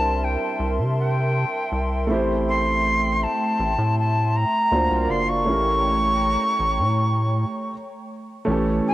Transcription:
Already playing: analog synth bass C2, grand piano G3 C4 D4 E4 A#4, analog synth pad A#4 E5 A5 C6, flute A5
0.24 flute G5
0.60 analog synth bass C2
0.78 analog synth bass C3
0.99 flute G5
1.72 analog synth bass C2
2.07 analog synth bass A1, grand piano A3 C4 E4, analog synth pad A3 G5
2.12 grand piano G4 C5
2.48 flute C6
3.23 flute A5
3.60 analog synth bass A1
3.78 analog synth bass A2
3.99 flute A5
4.36 flute A#5
4.71 analog synth bass D2, grand piano A#3 D4 F4 F#4 C5, analog synth pad A#4 D5 F5
4.91 analog synth bass C2
5.09 analog synth bass F#1, flute C6
5.28 flute C#6
5.45 analog synth bass A1, grand piano A3 C#4 E4, analog synth pad A3 C#5 G5 A#5
5.50 grand piano G4 A#4
6.60 analog synth bass A1
6.78 analog synth bass A2
8.45 analog synth bass A1, grand piano E3 A3 C#4, analog synth pad A3 C#4 G4
8.50 grand piano G4 A4
8.87 flute A5

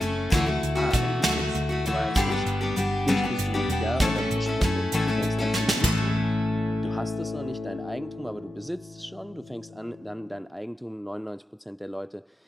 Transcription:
0.01 picked electric bass F#1, steel-string acoustic guitar A3 C#4 E4 A4, closed hi-hat
0.30 picked electric bass D2, steel-string acoustic guitar D3 E3 A3 E4 F#4, kick, closed hi-hat
0.46 steel-string acoustic guitar A3 E4 F#4
0.63 picked electric bass D2, closed hi-hat
0.75 steel-string acoustic guitar A3 E4 F#4
0.91 picked electric bass B2, steel-string acoustic guitar E3 A3 E4 F#4, kick, closed hi-hat
1.22 picked electric bass D2, steel-string acoustic guitar D3 E3 A3 E4 F#4, snare, closed hi-hat
1.39 steel-string acoustic guitar A3 E4 F#4
1.54 picked electric bass D2, closed hi-hat
1.69 steel-string acoustic guitar A3 E4 F#4
1.86 steel-string acoustic guitar E3 A3 E4 F#4, closed hi-hat
2.15 picked electric bass G1, steel-string acoustic guitar G2 D3 G3 B3 D4 G4, kick, closed hi-hat
2.30 steel-string acoustic guitar G3 B3 D4 G4
2.46 picked electric bass G1, closed hi-hat
2.61 steel-string acoustic guitar G3 B3 D4 G4
2.76 picked electric bass G1, steel-string acoustic guitar G3 B3 D4 G4, closed hi-hat
3.08 steel-string acoustic guitar G2 D3 G3 B3 D4 G4, closed hi-hat
3.23 steel-string acoustic guitar G3 B3 D4 G4
3.39 picked electric bass G1, closed hi-hat
3.54 steel-string acoustic guitar G3 B3 D4 G4
3.68 picked electric bass E1, steel-string acoustic guitar G3 B3 D4 G4, closed hi-hat
4.00 picked electric bass A1, steel-string acoustic guitar A2 E3 A3 C#4 E4 A4, kick, closed hi-hat
4.16 steel-string acoustic guitar A3 C#4 E4 A4
4.31 picked electric bass A1, closed hi-hat
4.46 steel-string acoustic guitar A3 C#4 E4 A4
4.61 picked electric bass F#2, steel-string acoustic guitar A3 C#4 E4 A4, kick, closed hi-hat
4.92 picked electric bass A1, steel-string acoustic guitar A2 E3 A3 C#4 E4 A4, closed hi-hat
5.08 steel-string acoustic guitar A3 C#4 E4 A4
5.22 picked electric bass A1, closed hi-hat
5.39 steel-string acoustic guitar A3 C#4 E4 A4
5.54 steel-string acoustic guitar A3 C#4 E4 A4, snare
5.69 snare
5.80 picked electric bass A1, steel-string acoustic guitar A2, kick, floor tom, splash
5.85 steel-string acoustic guitar E3 A3
5.92 steel-string acoustic guitar C#4 E4
5.98 steel-string acoustic guitar A4

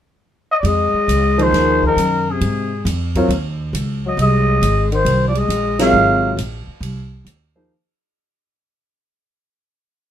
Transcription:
0.51 trumpet D#5
0.60 upright bass F2, trumpet D5
0.65 tenor saxophone G#3, trumpet D#5, ride
0.94 muted upright bass stroke
1.08 upright bass C#2, hi-hat pedal, ride
1.38 grand piano F3 A#3 D#4 G#4 C5, ride
1.42 tenor saxophone D#3, trumpet C5
1.52 upright bass D#2, snare, ride
1.83 trumpet A#4, kick
1.87 tenor saxophone D#3
1.96 upright bass F#2, hi-hat pedal, ride
2.31 tenor saxophone C3, trumpet G#4
2.41 upright bass G#2, ride
2.85 upright bass F2, hi-hat pedal, ride
3.15 grand piano F#3 C4 F4 A#4 C#5, kick, ride
3.29 upright bass D#2, ride
3.73 upright bass C#2, hi-hat pedal, ride
4.06 tenor saxophone F#3, trumpet D#5
4.17 upright bass C2, tenor saxophone G#3, ride
4.21 trumpet D#5
4.61 upright bass G#1, hi-hat pedal, ride
4.92 tenor saxophone D#3, trumpet C5, ride
5.05 upright bass C2, ride
5.28 tenor saxophone F3, trumpet D5
5.35 tenor saxophone G#3, trumpet D#5, ride
5.48 upright bass A#1, hi-hat pedal, ride
5.79 grand piano C3 F#3 F4 A#4 C#5, tenor saxophone G#3, trumpet F5, snare, ride
5.93 upright bass G#1
6.37 upright bass A#1, hi-hat pedal, ride
6.67 muted upright bass stroke
6.81 upright bass C2, ride
7.25 upright bass D#2, hi-hat pedal, ride
7.55 grand piano F3 A#3 D#4 G#4 C5

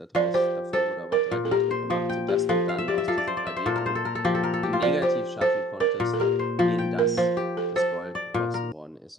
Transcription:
0.15 kora F3, balafon D5
0.34 kora G4, balafon C5
0.73 kora A4, balafon C5
1.12 balafon A#4, kora D5
1.31 kora A#2
1.45 balafon A4
1.51 balafon G4, kora A#4
1.71 kora C5
1.90 kora F3, balafon F4
2.09 kora G5
2.29 balafon G4
2.49 kora F3, balafon A4
2.69 kora F5
2.78 kora E5
2.88 balafon G4, kora D5
2.98 kora E5
3.08 balafon F4, kora A4 F5
3.18 kora D5
3.27 kora C5
3.37 kora D5
3.47 kora E5
3.56 kora C5
3.66 kora A#2 A4
3.76 kora A#4
3.86 kora C5
3.95 kora A4
4.05 kora A#4
4.15 kora A4
4.25 kora F3 G4
4.35 kora A4
4.43 kora A#4
4.54 kora A4
4.63 kora G4
4.73 kora F4
4.82 kora F3, balafon D5
5.02 kora G4, balafon C5
5.41 kora A4, balafon C5
5.80 balafon A#4, kora D5
6.00 kora A#2
6.14 balafon A4
6.20 balafon G4, kora A#4
6.39 kora C5
6.59 kora F3, balafon F4
6.78 kora G5
6.99 balafon A#4
7.17 kora F3, balafon C5
7.37 kora G4
7.57 balafon A4
7.76 kora A4, balafon C5
8.15 kora D5
8.34 kora A#2
8.54 kora A#4

